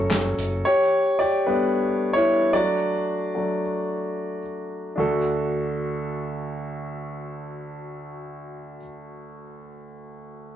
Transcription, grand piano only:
Already playing: F#3 A3 C#4 F#4 A4 C#5
0.65 G4 C#5
1.19 G4 D5
1.46 G3 A3 B3 D4 B4
2.13 E4 C#5
2.53 F#3 A3 D4 F#4 D5
3.35 F#3 A3 D4
4.96 D2 D4 F#4
5.00 A4

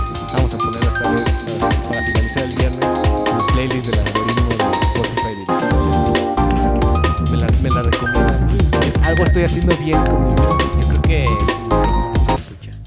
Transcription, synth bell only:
0.60 D#6
0.95 G6
1.93 A#6
3.39 C#6
3.48 C#6
4.15 C#6
4.73 A#5
4.82 A#5
5.17 A#5
6.95 D#6
7.04 D#6
7.70 D#6
8.06 G6
9.04 A#6
10.51 C#6
10.60 C#6
11.26 C#6
11.84 A#5
11.93 A#5
12.29 A#5

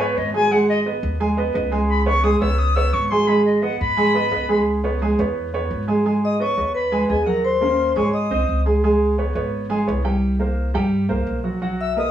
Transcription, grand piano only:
0.00 B3 B4 C#5
0.34 G#3 G#4 G#5
0.51 G#3 G#4 G#5
0.86 B3 B4 D#5
1.20 G#3 G#4 G#5
1.37 B3 B4 D#5
1.54 B3 B4 D#5
1.72 G#3 G#4 G#5
2.06 B3 B4 C#5
2.23 G#3 G#4 G#5
2.41 B3 B4 C#5
2.76 B3 B4 C#5
3.11 G#3 G#4 G#5
3.28 G#3 G#4 G#5
3.62 B3 B4 D#5
3.97 G#3 G#4 G#5
4.14 B3 B4 D#5
4.31 B3 B4 D#5
4.49 G#3 G#4 G#5
4.84 B3 B4 C#5
5.02 G#3 G#4 G#5
5.19 B3 B4 C#5
5.54 B3 B4 C#5
5.88 G#3 G#4 G#5
6.05 G#3 G#4 G#5
6.39 B3 B4 D#5
6.57 B3 B4 D#5
6.92 G#3 G#4 G#5
7.09 B3 B4 D#5
7.26 F#3 F#4 F#5
7.61 A#3 C#4 A#4
7.96 G#3 G#4 G#5
8.31 C4 C5 D#5
8.66 G#3 G#4 G#5
8.84 G#3 G#4 G#5
9.18 B3 B4 C#5
9.35 B3 B4 C#5
9.70 G#3 G#4 G#5
9.87 B3 B4 C#5
10.04 G3 G4 G5
10.39 A#3 A#4 C5
10.74 G3 G4 G5
11.09 A#3 A#4 C5
11.44 F#3 F#4 F#5
11.62 F#3 F#4 F#5
11.96 A#3 A#4 B4

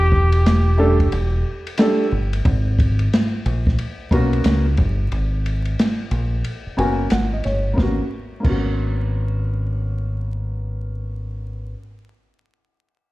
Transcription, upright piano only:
0.77 G3 A3 D4 A4
1.78 G3 A3 D4 A4
4.11 A#3 B3 C#4 F#4
6.77 A#3 B3 C#4 F#4 G#5
7.11 F#5
7.33 D#5
7.45 C#5
7.73 A#3 B3
7.79 C#4 F#4
8.40 A#3 B3
8.46 C#4 F#4

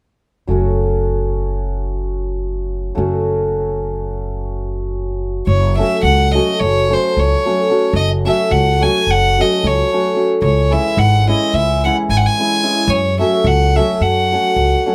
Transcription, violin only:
5.47 C#5
5.78 E5
6.04 F#5
6.35 D#5
6.60 C#5
6.93 C5
7.19 C#5
7.96 D#5
8.27 E5
8.51 F#5
8.82 G#5
9.11 F#5
9.41 D#5
9.67 C#5
10.43 C#5
10.72 E5
10.98 F#5
11.30 D#5
11.55 E5
11.85 F#5
12.10 G#5
12.17 F#5
12.26 G#5
12.90 C#5
13.21 E5
13.47 F#5
13.76 E5
14.02 F#5

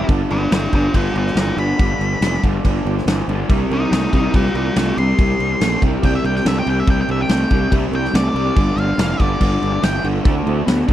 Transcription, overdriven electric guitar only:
0.09 G2 D3
0.52 G2 E3
0.73 G2 D3
0.94 G2 D3
1.37 G2 E3
1.58 G2 D3
1.78 G2 D3
2.22 G2 E3
2.44 G2 D3
2.65 G2 D3
3.08 G2 E3
3.29 G2 D3
3.50 C3 G3
3.93 C3 A3
4.13 C3 G3
4.34 C3 G3
4.77 C3 A3
4.99 C3 G3
5.19 C3 G3
5.61 C3 A3
5.83 C3 G3
6.04 C3 G3
6.45 C3 A3
6.67 C3 G3
6.88 C3 G3
7.29 C3 A3
7.50 C3 G3
7.71 C3 G3
8.14 C3 A3
8.35 C3 G3
8.56 G2 D3
8.98 G2 E3
9.20 G2 D3
9.40 G2 D3
9.82 G2 E3
10.04 G2 D3
10.25 D3 A3
10.66 D3 B3
10.88 D3 A3

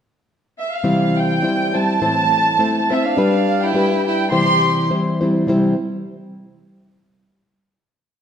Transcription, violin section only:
0.59 E5
0.72 F5
1.17 G5
1.76 A5
2.92 E5
3.05 F5
3.62 G5
4.07 G5
4.32 C6

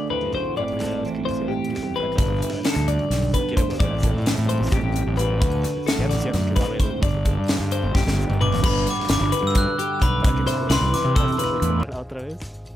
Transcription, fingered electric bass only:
2.18 G1
2.76 D2
3.10 B1
3.80 A1
4.14 A2
4.38 A2
4.61 A1
4.72 A1
4.83 A1
5.07 A1
5.42 D2
5.99 A1
6.34 F#2
7.03 G1
7.37 G2
7.60 G2
7.83 G1
7.95 G1
8.06 G1
8.29 G1
8.64 G1
9.09 G1
9.21 G1
9.43 G2
10.02 B1
10.24 C2
10.70 C2
10.81 C2
11.05 C3
11.62 E2

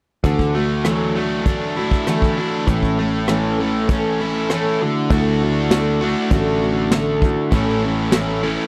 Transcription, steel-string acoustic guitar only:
0.24 D3 E3 A3 D4 F#4
0.54 A3 D4 F#4
0.85 D3 E3 A3 D4 F#4
1.15 A3 D4 F#4
1.46 E3 A3 D4 F#4
1.77 A3 D4 F#4
2.07 D3 E3 A3 D4 F#4
2.37 A3 D4 F#4
2.67 A2 E3 A3 C#4 A4
2.99 A3 C#4 A4
3.28 A2 E3 A3 C#4 A4
3.58 A3 C#4 A4
3.89 E3 A3 C#4 A4
4.20 A3 C#4 A4
4.51 A2 E3 A3 C#4 A4
4.81 A3 E4 F#4
5.10 D3 A3 E4 F#4
5.41 A3 E4 F#4
5.71 D3 A3 E4 F#4
6.01 A3 E4 F#4
6.32 D3 A3 E4 F#4
6.62 A3 E4 F#4
6.92 D3 A3 E4 F#4
7.23 A3 E4 F#4
7.53 A2 E3 A3 C#4 A4
7.83 A3 C#4 A4
8.14 E3 A3 C#4 A4
8.44 A3 C#4 A4

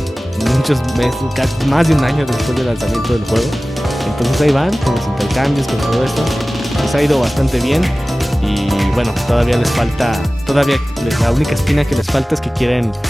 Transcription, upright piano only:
0.17 C3 E4 G4 B4 C5 D5
0.41 C3 E4 G4 B4 C5 E5
1.03 C3 E4 G4 B4 C5 E5
1.61 D3 D4 E4 A4 D5 E5
1.84 D3 D4 E4 A4 D5 E5
2.08 D3 D4 E4 A4 D5 G5
2.32 D3 D4 E4 A4 D5 E5
2.81 D3 D4 E4 A4 D5 E5
3.28 G3 D4 E4 A4 D5 E5
3.53 G3 D4 F#4 G4 B4 D5
3.77 G3 D4 F#4 G4 B4 D5
4.01 G3 D4 F#4 G4 B4 D5
4.25 G3 D4 F#4 G4 B4 D5
4.87 G3 D4 F#4 G4 B4 D5
5.45 A3 E4 G4 A4 C5 E5
5.69 A3 E4 G4 A4 C5 E5
5.93 A3 E4 G4 A4 C5 G5
6.17 A3 E4 G4 A4 C5 E5
6.79 A3 E4 G4 A4 C5 E5
7.37 C3 E4 G4 B4 C5 E5
7.61 C3 E4 G4 B4 C5 E5
7.85 C3 E4 G4 B4 C5 D5
8.09 C3 E4 G4 B4 C5 E5
8.71 C3 E4 G4 B4 C5 E5
9.29 D3 D4 E4 A4 D5 E5
9.53 D3 D4 E4 A4 D5 E5
9.77 D3 D4 E4 A4 D5 G5
10.01 D3 D4 E4 A4 D5 E5
10.49 D3 D4 E4 A4 D5 E5
10.97 G3 D4 E4 A4 D5 E5
11.21 G3 D4 F#4 G4 B4 D5
11.45 G3 D4 F#4 G4 B4 D5
11.69 G3 D4 F#4 G4 B4 D5
11.93 G3 D4 F#4 G4 B4 D5

